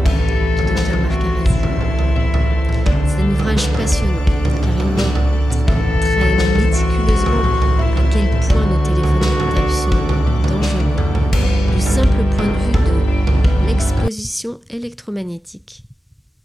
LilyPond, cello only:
\new Staff \with { instrumentName = "Cello" } { \time 4/4 \key g \major \tempo 4 = 85 a'4. fis'8 e'2 | d'4 d'2 r4 | a'4. fis'4. e'4 | fis'2. r4 |
r1 | }